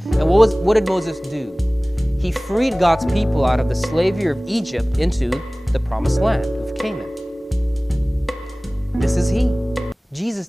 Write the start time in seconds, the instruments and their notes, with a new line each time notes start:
Already playing: tine electric piano A2 G3 C#4
0.06 tine electric piano D4 E4
0.11 upright bass B1, tine electric piano F#4 A4, kick, closed hi-hat
0.16 tine electric piano C#5
0.51 closed hi-hat
0.86 cross-stick, closed hi-hat
1.24 closed hi-hat
1.59 kick, closed hi-hat
1.82 muted upright bass stroke, closed hi-hat
1.97 upright bass C#2, kick, closed hi-hat
2.36 cross-stick, closed hi-hat
2.54 tine electric piano B4 E5, closed hi-hat
2.71 upright bass G1, tine electric piano C#5 F#5, closed hi-hat
2.90 tine electric piano E5 A5
3.01 tine electric piano B3 E4
3.07 upright bass A1, tine electric piano G4 A4, kick, closed hi-hat
3.12 tine electric piano C#5
3.45 upright bass A1, kick, closed hi-hat
3.82 cross-stick, closed hi-hat
4.21 closed hi-hat
4.56 closed hi-hat
4.78 kick, closed hi-hat
4.94 upright bass G1, kick, closed hi-hat
5.32 cross-stick, closed hi-hat
5.53 closed hi-hat
5.67 upright bass A1, kick, closed hi-hat
5.99 tine electric piano D4 E4
6.04 upright bass B1, tine electric piano F#4 A4, kick, closed hi-hat
6.10 tine electric piano C5
6.17 tine electric piano C#5
6.44 closed hi-hat
6.79 cross-stick, closed hi-hat
7.17 closed hi-hat
7.51 kick, closed hi-hat
7.75 muted upright bass stroke, closed hi-hat
7.90 upright bass C#2, kick, closed hi-hat
8.29 cross-stick, closed hi-hat
8.49 closed hi-hat
8.64 upright bass G1, closed hi-hat
8.95 tine electric piano B3 E4
9.00 upright bass A1, tine electric piano G4 A4, kick, closed hi-hat
9.05 tine electric piano C#5
9.37 upright bass A1, kick, closed hi-hat
9.76 cross-stick, closed hi-hat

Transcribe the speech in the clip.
And what, was, what did Moses do? He freed God's people out of the slavery of Egypt into the promised land of Canaan. This is he, Jesus.